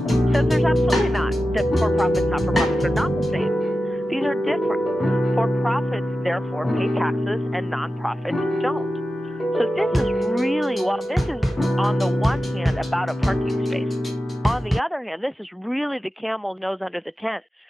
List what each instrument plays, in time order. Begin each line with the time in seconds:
Already playing: felt piano C3 F#4, ambient pad F#5
0.06 upright bass B1, felt piano B2 A3, ambient pad D#3 G3 A3, closed hi-hat
0.10 felt piano D#4 G4
0.34 vibraphone A4, closed hi-hat
0.50 upright bass B1, vibraphone B4, closed hi-hat
0.75 closed hi-hat
0.90 vibraphone G4, cross-stick, closed hi-hat
1.14 closed hi-hat
1.31 closed hi-hat
1.57 upright bass D#2, vibraphone B4, closed hi-hat
1.71 upright bass E2, felt piano E3 D4 F#4 G4, ambient pad D4
1.76 closed hi-hat
1.98 closed hi-hat
2.14 upright bass C2, closed hi-hat
2.37 upright bass B1, closed hi-hat
2.54 upright bass D2, felt piano D3 C4 E4 G4, cross-stick, closed hi-hat
2.80 upright bass C2, closed hi-hat
2.96 upright bass F#1, closed hi-hat
3.22 closed hi-hat
3.36 felt piano G3 F#4
3.40 felt piano A4 B4
4.21 felt piano D4 G4
4.46 felt piano E4 A4
4.62 felt piano F#4 B4
4.86 felt piano A4 D5
5.00 felt piano C3 G3 D4
5.04 felt piano E4 F#4 B4
6.64 felt piano B2 A3
6.69 felt piano D#4 F#4
6.78 felt piano G4
8.30 felt piano E3 D4
8.35 felt piano F#4 G4
9.40 felt piano F#4 B4
9.55 felt piano A4 D5
9.79 felt piano B4 E5
9.92 felt piano G3 F#4, kick, closed hi-hat
9.96 felt piano A4 B4
10.21 closed hi-hat
10.37 closed hi-hat
10.62 closed hi-hat
10.76 closed hi-hat
11.00 closed hi-hat
11.17 kick, closed hi-hat
11.43 kick, closed hi-hat
11.57 felt piano C3 G3 D4 E4
11.61 felt piano F#4 B4, closed hi-hat
11.84 closed hi-hat
12.00 closed hi-hat
12.23 kick, closed hi-hat
12.43 closed hi-hat
12.66 kick, closed hi-hat
12.82 closed hi-hat
13.07 closed hi-hat
13.22 felt piano B2 A3, kick, closed hi-hat
13.27 felt piano D#4 G4
13.49 closed hi-hat
13.65 closed hi-hat
13.90 closed hi-hat
14.04 closed hi-hat
14.29 closed hi-hat
14.45 kick, closed hi-hat
14.71 kick, closed hi-hat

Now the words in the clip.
says there's absolutely not that for profits, not for profits are not the same. These are different. For profits, therefore, pay taxes and nonprofits don't. So this is really, while this is on the one hand about a parking space, on the other hand, this is really the camel nose under the tent